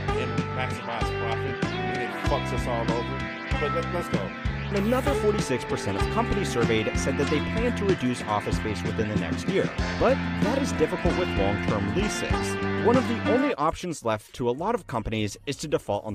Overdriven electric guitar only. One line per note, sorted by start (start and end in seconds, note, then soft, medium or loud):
0.00 0.38 G2 medium
0.08 0.39 D3 medium
0.08 0.26 G3 medium
0.08 0.25 B3 medium
0.08 0.22 D4 medium
0.24 0.41 G3 medium
0.24 0.41 B3 medium
0.24 0.41 D4 medium
0.39 1.02 G2 medium
0.39 0.69 D3 medium
0.39 0.70 G3 medium
0.39 0.72 B3 medium
0.39 0.72 D4 medium
0.70 1.17 D3 medium
0.70 0.88 G3 medium
0.70 0.88 B3 medium
0.70 0.85 D4 medium
0.86 1.33 G3 medium
0.86 1.34 B3 medium
0.86 1.35 D4 medium
1.33 1.64 D3 medium
1.33 1.51 G3 medium
1.33 1.51 B3 medium
1.33 1.47 D4 medium
1.49 1.65 G3 medium
1.49 1.66 B3 medium
1.49 1.66 D4 medium
1.64 2.11 G2 medium
1.64 1.94 D3 medium
1.64 1.80 G3 medium
1.64 1.80 B3 medium
1.64 1.78 D4 medium
1.79 1.95 G3 medium
1.79 1.96 B3 medium
1.79 1.96 D4 medium
1.95 2.24 D3 medium
1.95 2.12 G3 medium
1.95 2.11 B3 medium
1.95 2.10 D4 medium
2.11 2.26 G3 medium
2.11 2.28 B3 medium
2.11 2.25 D4 medium
2.26 2.56 C3 medium
2.26 2.57 G3 medium
2.26 2.58 C4 loud
2.26 2.59 E4 medium
2.57 2.88 C3 medium
2.57 2.75 G3 medium
2.57 2.73 C4 medium
2.57 2.72 E4 medium
2.72 2.88 G3 medium
2.72 2.90 C4 medium
2.72 2.91 E4 medium
2.89 3.18 C3 medium
2.89 3.20 G3 medium
2.89 3.21 C4 medium
2.89 3.23 E4 loud
3.19 3.67 C3 medium
3.19 3.37 G3 medium
3.19 3.35 C4 medium
3.19 3.35 E4 medium
3.35 3.82 G3 medium
3.35 3.84 C4 medium
3.35 3.84 E4 medium
3.83 4.13 C3 medium
3.83 4.00 G3 medium
3.83 3.98 C4 medium
3.83 3.97 E4 medium
3.98 4.14 G3 medium
3.98 4.15 C4 medium
3.98 4.17 E4 medium
4.14 4.44 C3 medium
4.14 4.32 G3 medium
4.14 4.31 C4 medium
4.14 4.30 E4 loud
4.30 4.45 G3 medium
4.30 4.45 C4 medium
4.30 4.47 E4 medium
4.45 4.75 C#3 medium
4.45 4.63 E3 loud
4.45 4.62 A3 loud
4.45 4.59 C#4 loud
4.61 4.76 E3 medium
4.61 4.77 A3 medium
4.61 4.78 C#4 medium
4.76 5.07 C#3 medium
4.76 5.09 E3 medium
4.76 5.10 A3 medium
4.76 5.10 C#4 medium
5.09 5.37 C#3 medium
5.09 5.25 E3 medium
5.09 5.24 A3 medium
5.09 5.22 C#4 medium
5.23 5.39 E3 medium
5.23 5.40 A3 medium
5.23 5.40 C#4 medium
5.39 5.68 C#3 medium
5.39 5.70 E3 medium
5.39 5.71 A3 medium
5.39 5.71 C#4 medium
5.69 6.17 C#3 medium
5.69 5.87 E3 medium
5.69 5.86 A3 medium
5.69 5.84 C#4 medium
5.85 6.32 E3 medium
5.85 6.34 A3 medium
5.85 6.34 C#4 medium
6.31 6.63 C#3 medium
6.31 6.50 E3 medium
6.31 6.49 A3 medium
6.31 6.47 C#4 medium
6.48 6.64 E3 medium
6.48 6.66 A3 medium
6.48 6.65 C#4 medium
6.64 6.94 C#3 medium
6.64 6.81 E3 medium
6.64 6.80 A3 medium
6.64 6.78 C#4 loud
6.79 6.95 E3 medium
6.79 6.97 A3 medium
6.79 6.94 C#4 medium
6.95 7.25 F2 loud
6.95 7.26 C3 loud
6.95 7.13 F3 loud
6.95 7.13 A3 loud
6.95 7.10 C4 loud
7.11 7.27 F3 medium
7.11 7.27 A3 medium
7.11 7.28 C4 medium
7.26 7.87 F2 medium
7.26 7.57 C3 medium
7.26 7.58 F3 medium
7.26 7.58 A3 medium
7.26 7.59 C4 medium
7.58 7.88 C3 medium
7.58 7.74 F3 medium
7.58 7.73 A3 medium
7.58 7.71 C4 medium
7.73 7.89 F3 medium
7.73 7.89 A3 medium
7.73 7.90 C4 medium
7.88 8.52 F2 loud
7.88 8.18 C3 medium
7.88 8.20 F3 medium
7.88 8.20 A3 loud
7.88 8.21 C4 loud
8.19 8.68 C3 medium
8.19 8.37 F3 medium
8.19 8.35 A3 medium
8.19 8.34 C4 medium
8.35 8.83 F3 medium
8.35 8.85 A3 medium
8.35 8.85 C4 medium
8.84 9.16 C3 medium
8.84 9.02 F3 medium
8.84 9.01 A3 medium
8.84 8.99 C4 medium
9.01 9.16 F3 medium
9.01 9.17 A3 medium
9.01 9.18 C4 medium
9.16 9.63 F2 medium
9.16 9.45 C3 medium
9.16 9.33 F3 medium
9.16 9.31 A3 loud
9.16 9.30 C4 loud
9.31 9.46 F3 medium
9.31 9.47 A3 medium
9.31 9.48 C4 medium
9.47 9.77 C3 medium
9.47 9.63 F3 medium
9.47 9.62 A3 medium
9.47 9.60 C4 medium
9.61 9.76 F3 medium
9.61 9.77 A3 medium
9.61 9.76 C4 medium
9.78 10.08 F3 medium
9.78 10.09 A3 loud
9.78 10.10 C4 loud
9.78 10.10 F4 medium
10.09 10.39 F3 medium
10.09 10.27 A3 medium
10.09 10.26 C4 medium
10.09 10.24 F4 medium
10.25 10.42 A3 medium
10.25 10.42 C4 medium
10.25 10.42 F4 medium
10.41 10.71 F3 loud
10.41 10.60 A3 loud
10.41 10.58 C4 loud
10.41 10.56 F4 loud
10.58 10.73 A3 medium
10.58 10.73 C4 medium
10.58 10.74 F4 medium
10.72 11.20 F3 medium
10.72 10.92 A3 medium
10.72 10.89 C4 medium
10.72 10.88 F4 medium
10.89 11.23 A3 medium
10.89 11.20 C4 medium
10.89 11.19 F4 medium
11.20 11.36 A3 medium
11.20 11.37 C4 medium
11.20 11.37 F4 medium
11.36 11.65 F3 medium
11.36 11.55 A3 medium
11.36 11.52 C4 medium
11.36 11.51 F4 medium
11.52 11.67 A3 medium
11.52 11.67 C4 medium
11.52 11.68 F4 medium
11.66 12.28 F3 loud
11.66 12.17 A3 loud
11.66 12.15 C4 medium
11.66 12.13 F4 loud
12.15 12.31 A3 medium
12.15 12.29 C4 medium
12.15 12.28 F4 medium
12.31 12.61 G3 loud
12.31 12.63 A3 loud
12.31 12.64 D4 loud
12.31 12.64 G4 medium
12.62 12.92 G3 medium
12.62 12.82 A3 medium
12.62 12.80 D4 medium
12.62 12.78 G4 medium
12.79 12.94 A3 medium
12.79 12.95 D4 medium
12.79 12.95 G4 medium
12.95 13.12 A3 medium
12.95 13.10 D4 loud
13.10 13.27 A3 medium
13.10 13.27 D4 medium
13.10 13.28 G4 medium
13.26 13.52 G3 medium
13.26 13.44 A3 medium
13.26 13.41 D4 medium
13.26 13.40 G4 medium
13.42 13.52 A3 medium
13.42 13.52 D4 medium
13.42 13.52 G4 medium